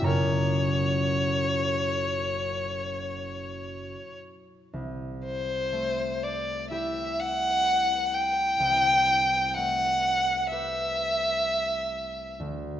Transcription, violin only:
0.07 4.16 C#5 medium
5.25 6.25 C5 medium
6.23 6.70 D5 medium
6.71 7.21 E5 medium
7.20 8.16 F#5 medium
8.14 9.56 G5 medium
9.54 10.49 F#5 medium
10.50 12.36 E5 medium

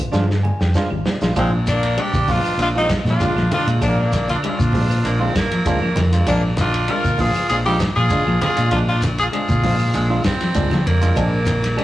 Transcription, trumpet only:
1.38 1.52 G#3 medium
1.70 2.03 A#3 medium
2.01 2.32 D4 medium
2.32 2.60 D4 medium
2.61 2.68 D4 medium
2.77 2.91 C4 medium
3.09 3.50 D4 medium
3.56 3.69 D4 medium
3.87 4.00 A#3 medium
4.04 4.29 A#3 medium
4.34 4.39 D4 medium
4.48 5.33 D4 medium
6.30 6.43 A#3 medium
6.61 6.92 D4 medium
6.90 7.22 F4 loud
7.22 7.51 F4 medium
7.52 7.59 F4 medium
7.68 7.81 D#4 medium
7.99 8.39 F4 medium
8.44 8.71 F4 medium
8.75 8.82 D4 medium
8.90 9.04 D4 medium
9.22 9.28 F4 medium
9.35 10.22 F4 medium

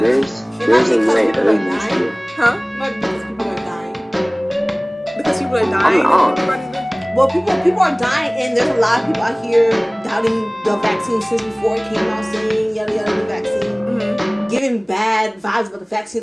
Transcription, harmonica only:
0.60 0.81 C#5 loud
0.79 1.00 B4 medium
0.98 1.16 C#5 medium
1.17 1.24 E4 medium
1.17 1.26 A4 medium
1.17 1.38 C#5 medium
1.36 1.56 B4 medium
1.55 1.72 C#5 medium
1.74 1.81 E4 medium
1.74 1.80 A4 medium
1.74 3.36 C#5 loud
9.54 9.71 A5 medium
9.73 9.90 G5 medium
9.92 10.09 E5 medium
10.11 11.18 C5 medium
11.22 11.42 G4 medium
11.41 11.60 A4 medium
11.59 11.76 G4 medium
11.78 11.97 E4 medium
11.96 12.49 C#4 medium

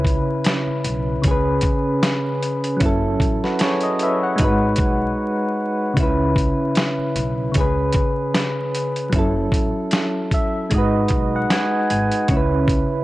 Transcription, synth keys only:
0.00 1.20 C#3 medium
0.00 1.21 C#4 medium
0.00 1.23 E4 medium
0.00 1.24 B4 medium
1.22 2.77 C#3 medium
1.22 2.79 C#4 medium
1.28 2.80 G#4 medium
1.28 2.82 B4 medium
2.77 4.34 F#3 medium
2.77 4.35 C#4 medium
2.83 4.37 E4 medium
2.83 3.22 A4 medium
3.44 3.60 F#4 medium
3.44 3.60 B4 medium
3.61 3.82 G#4 medium
3.61 3.82 C#5 medium
3.83 4.00 A4 medium
3.83 4.00 D#5 medium
4.03 4.23 B4 medium
4.03 4.23 E5 medium
4.23 4.61 C#5 soft
4.23 4.60 F#5 medium
4.36 5.92 G#3 medium
4.36 5.94 D#4 medium
4.41 5.95 F#4 medium
4.41 5.97 B4 medium
5.94 7.50 C#3 medium
5.94 7.52 C#4 medium
6.00 7.53 E4 medium
6.00 7.55 B4 medium
7.52 9.08 C#3 medium
7.52 9.10 C#4 medium
7.58 9.11 G#4 medium
7.58 9.13 B4 medium
9.10 10.66 F#3 medium
9.10 10.68 C#4 medium
9.16 10.69 E4 medium
9.16 10.71 A4 medium
10.34 10.70 E5 medium
10.70 12.25 G#3 medium
10.70 12.27 D#4 medium
10.74 12.28 F#4 medium
10.74 12.29 B4 medium
10.74 11.30 D#5 medium
11.36 11.50 F#5 medium
11.52 11.88 G#5 medium
11.91 12.27 G#5 medium
12.28 13.04 C#3 medium
12.28 13.04 C#4 medium
12.33 13.04 E4 medium
12.33 13.04 B4 medium

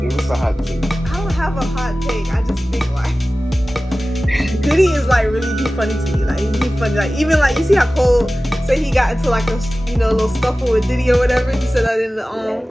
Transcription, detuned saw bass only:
0.00 0.41 C#2 medium
0.43 2.31 E1 medium
2.33 4.22 B1 medium
4.23 6.12 C#2 medium
6.14 8.03 C#2 medium
8.05 9.93 E1 medium
9.95 11.84 B1 medium

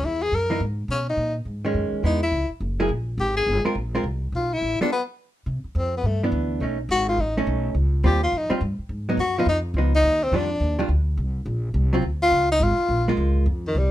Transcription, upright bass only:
0.03 0.31 E2 medium
0.32 0.60 F#2 medium
0.60 0.88 G#2 medium
0.88 1.16 B2 medium
1.17 1.45 A#2 medium
1.45 1.73 G#2 medium
1.74 1.91 F#2 medium
1.92 muted upright bass stroke soft
2.03 2.31 E2 medium
2.32 2.48 C#2 medium
2.49 muted upright bass stroke soft
2.60 2.88 F#1 medium
2.89 3.17 A#1 medium
3.18 3.46 G#1 medium
3.46 3.63 G1 medium
3.75 4.03 A#1 medium
4.04 4.31 C2 medium
4.32 4.60 B1 medium
4.61 4.78 A1 medium
4.79 muted upright bass stroke soft
5.46 5.63 C3 medium
5.64 muted upright bass stroke soft
5.75 6.03 F2 medium
6.03 6.31 G2 medium
6.32 6.60 D2 medium
6.60 6.88 B1 medium
6.89 7.17 G#1 medium
7.18 7.46 A1 medium
7.47 7.74 B1 medium
7.75 8.03 C#2 medium
8.03 8.31 D#2 medium
8.32 8.49 F2 medium
8.50 muted upright bass stroke soft
8.61 8.77 G2 medium
8.79 muted upright bass stroke soft
8.89 9.17 G#2 medium
9.17 9.45 F#2 medium
9.46 9.73 F2 medium
9.74 10.02 C#2 medium
10.03 10.31 D#2 medium
10.32 10.60 F2 medium
10.60 10.88 D#2 medium
10.89 11.17 D2 medium
11.17 11.45 C2 medium
11.46 11.73 A#1 medium
11.74 12.01 C2 medium
12.02 12.30 D2 medium
12.31 12.59 C#2 medium
12.60 12.77 G#1 medium
12.89 13.16 A#1 medium
13.17 13.45 C#2 medium
13.46 13.74 F2 medium
13.75 13.90 C2 medium

